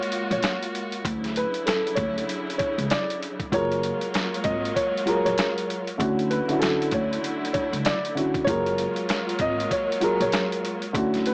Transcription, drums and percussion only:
0.02 closed hi-hat
0.12 closed hi-hat
0.31 closed hi-hat
0.43 snare, closed hi-hat
0.63 closed hi-hat
0.75 closed hi-hat
0.92 closed hi-hat
1.05 kick, closed hi-hat
1.24 snare, closed hi-hat
1.36 closed hi-hat
1.54 closed hi-hat
1.67 snare, closed hi-hat
1.87 closed hi-hat
1.96 kick, closed hi-hat
2.18 closed hi-hat
2.29 closed hi-hat
2.50 closed hi-hat
2.59 kick, closed hi-hat
2.79 closed hi-hat
2.90 snare, closed hi-hat
3.10 closed hi-hat
3.22 closed hi-hat
3.40 kick, closed hi-hat
3.52 kick, closed hi-hat
3.72 closed hi-hat
3.83 closed hi-hat
4.01 closed hi-hat
4.14 snare, closed hi-hat
4.34 closed hi-hat
4.44 kick, closed hi-hat
4.65 closed hi-hat
4.76 kick, closed hi-hat
4.97 closed hi-hat
5.07 closed hi-hat
5.26 closed hi-hat
5.38 snare, closed hi-hat
5.58 closed hi-hat
5.70 closed hi-hat
5.87 closed hi-hat
6.00 kick, closed hi-hat
6.19 closed hi-hat
6.31 closed hi-hat
6.49 closed hi-hat
6.62 snare, closed hi-hat
6.82 closed hi-hat
6.91 kick, closed hi-hat
7.13 closed hi-hat
7.24 closed hi-hat
7.45 closed hi-hat
7.54 kick, closed hi-hat
7.73 closed hi-hat
7.85 snare, closed hi-hat
8.05 closed hi-hat
8.17 closed hi-hat
8.34 kick, closed hi-hat
8.47 kick, closed hi-hat
8.66 closed hi-hat
8.78 closed hi-hat
8.96 closed hi-hat
9.09 snare, closed hi-hat
9.29 closed hi-hat
9.39 kick, closed hi-hat
9.60 closed hi-hat
9.71 kick, closed hi-hat
9.92 closed hi-hat
10.01 closed hi-hat
10.21 closed hi-hat
10.32 snare, closed hi-hat
10.52 closed hi-hat
10.65 closed hi-hat
10.82 closed hi-hat
10.94 kick, closed hi-hat
11.14 snare, closed hi-hat
11.26 closed hi-hat

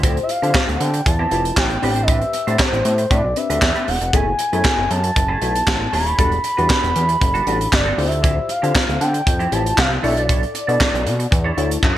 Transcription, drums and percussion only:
0.03 kick, closed hi-hat
0.17 closed hi-hat
0.29 closed hi-hat
0.43 closed hi-hat
0.54 kick, snare, clap
0.69 closed hi-hat
0.81 closed hi-hat
0.94 closed hi-hat
1.06 kick, closed hi-hat
1.31 closed hi-hat
1.45 closed hi-hat
1.57 kick, snare, clap
1.70 closed hi-hat
1.83 open hi-hat
1.96 closed hi-hat
2.08 kick, closed hi-hat
2.21 closed hi-hat
2.33 closed hi-hat
2.48 closed hi-hat
2.59 kick, snare, clap
2.73 closed hi-hat
2.85 closed hi-hat
2.98 closed hi-hat
3.11 kick, closed hi-hat
3.36 closed hi-hat
3.50 closed hi-hat
3.62 kick, snare, clap
3.75 closed hi-hat
3.88 open hi-hat
4.01 closed hi-hat
4.13 kick, closed hi-hat
4.39 closed hi-hat
4.53 closed hi-hat
4.65 kick, snare, clap
4.91 closed hi-hat
5.04 closed hi-hat
5.16 kick, closed hi-hat
5.42 closed hi-hat
5.55 closed hi-hat
5.67 kick, snare, clap
5.93 open hi-hat
6.06 closed hi-hat
6.19 kick, closed hi-hat
6.32 closed hi-hat
6.44 closed hi-hat
6.58 closed hi-hat
6.70 kick, snare, clap
6.84 closed hi-hat
6.96 closed hi-hat
7.09 closed hi-hat
7.21 kick, closed hi-hat
7.35 closed hi-hat
7.47 closed hi-hat
7.61 closed hi-hat
7.72 kick, snare, clap
7.99 open hi-hat
8.12 closed hi-hat
8.24 kick, closed hi-hat
8.49 closed hi-hat
8.64 closed hi-hat
8.75 kick, snare, clap
8.89 closed hi-hat
9.01 closed hi-hat
9.14 closed hi-hat
9.27 kick, closed hi-hat
9.40 closed hi-hat
9.52 closed hi-hat
9.66 closed hi-hat
9.78 kick, snare, clap
10.04 open hi-hat
10.17 closed hi-hat
10.29 kick, closed hi-hat
10.43 closed hi-hat
10.55 closed hi-hat
10.69 closed hi-hat
10.80 kick, snare, clap
10.95 closed hi-hat
11.07 closed hi-hat
11.20 closed hi-hat
11.32 kick, closed hi-hat
11.58 closed hi-hat
11.71 closed hi-hat
11.83 kick, clap

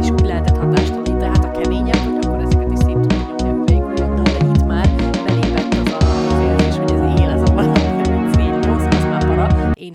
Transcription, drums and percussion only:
0.18 kick, closed hi-hat
0.48 kick, closed hi-hat
0.77 snare, closed hi-hat
1.06 closed hi-hat
1.35 kick, closed hi-hat
1.65 closed hi-hat
1.94 snare, closed hi-hat
2.23 closed hi-hat
2.52 kick, closed hi-hat
2.81 kick, closed hi-hat
3.10 snare, closed hi-hat
3.39 closed hi-hat
3.68 kick, closed hi-hat
3.97 closed hi-hat
4.26 snare, closed hi-hat
4.41 mid tom
4.55 kick, closed hi-hat
4.84 kick, snare, closed hi-hat
4.99 snare
5.14 snare, closed hi-hat
5.28 snare
5.43 snare, closed hi-hat
5.57 snare
5.72 snare, closed hi-hat
5.87 snare
6.01 kick, closed hi-hat, crash
6.30 closed hi-hat
6.59 snare, closed hi-hat
6.88 closed hi-hat
7.17 kick, closed hi-hat
7.47 kick, closed hi-hat
7.76 snare, closed hi-hat
8.05 closed hi-hat
8.34 kick, closed hi-hat
8.63 closed hi-hat
8.92 snare, closed hi-hat
9.21 closed hi-hat
9.50 kick, closed hi-hat

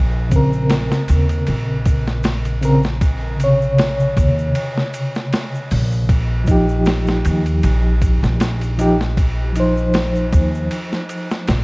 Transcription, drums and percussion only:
0.32 kick, ride, shaker
0.53 shaker
0.70 snare, ride, shaker
0.92 snare, shaker
1.08 ride, shaker
1.29 ride, shaker
1.47 ride, shaker
1.85 kick, ride, shaker
2.07 snare, shaker
2.23 snare, ride, shaker
2.45 ride, shaker
2.63 ride, shaker
2.83 snare, shaker
3.01 kick, ride, shaker
3.40 ride, shaker
3.62 shaker
3.78 snare, ride, shaker
4.00 shaker
4.17 kick, ride, shaker
4.38 shaker
4.55 ride, shaker
4.77 snare
4.94 ride, shaker
5.15 snare, shaker
5.32 snare, ride, shaker
5.54 shaker
5.71 open hi-hat, shaker
5.92 shaker
6.09 kick, ride, shaker
6.47 kick, ride, shaker
6.69 shaker
6.85 snare, ride, shaker
7.07 snare, shaker
7.25 ride, shaker
7.46 ride, shaker
7.63 ride, shaker
8.02 kick, ride, shaker
8.23 snare, shaker
8.40 snare, ride, shaker
8.61 ride, shaker
8.79 ride, shaker
9.01 snare, shaker
9.17 kick, ride, shaker
9.56 ride, shaker
9.77 shaker
9.94 snare, ride, shaker
10.15 shaker
10.32 kick, ride, shaker
10.55 shaker
10.71 ride, shaker
10.93 snare, shaker
11.09 ride, shaker
11.31 snare, shaker
11.48 snare, ride, shaker

